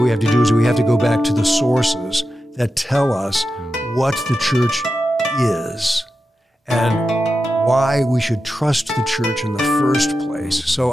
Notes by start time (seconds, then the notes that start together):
Already playing: D3 A3 B3 D4 E4 G4 A4 B4 D5
0.26 D3 D5
0.64 A3
1.00 D4
1.38 E4
1.76 A4 C#5
2.04 C5
2.30 B4
2.95 G4
3.35 A4
3.74 B4
4.12 D5
4.18 D5
4.26 D5
4.34 D5
4.41 D5
4.47 D5
4.55 D5
4.62 D5
4.69 D5
4.85 E5
5.19 E5
5.25 D5
6.70 A2 A4
6.90 E3
7.09 A3
7.25 B3
7.44 E4
8.89 A4
9.24 B4
9.59 D3 D5
9.94 G5